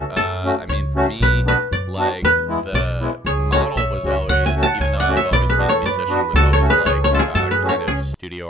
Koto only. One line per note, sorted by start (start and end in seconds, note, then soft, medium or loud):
0.00 0.16 A4 soft
0.00 1.22 B4 medium
0.00 0.69 C#5 medium
0.17 2.07 A4 medium
0.69 1.79 C#5 soft
1.23 1.48 B4 medium
1.48 2.24 B4 medium
1.73 2.75 D5 medium
2.25 4.02 B4 medium
2.75 3.32 D5 medium
3.26 3.52 C#5 medium
3.52 5.18 C#5 medium
3.77 5.16 E5 medium
4.29 5.00 F#5 medium
4.46 4.69 G#5 medium
4.63 4.87 A5 medium
4.81 6.11 G#5 medium
5.00 6.39 F#5 medium
5.17 6.66 E5 medium
5.33 5.75 D5 medium
5.50 6.70 B4 medium
5.69 5.92 C#5 medium
5.86 6.59 D5 medium
6.36 7.14 A4 medium
6.53 6.86 C#5 medium
6.70 7.51 B4 medium
6.86 7.04 C#5 medium
7.04 7.10 C#5 medium
7.14 7.25 A4 soft
7.19 7.41 G#4 medium
7.35 7.94 A4 medium
7.51 8.14 B4 medium
7.69 8.14 C#5 medium
7.88 7.95 G#4 medium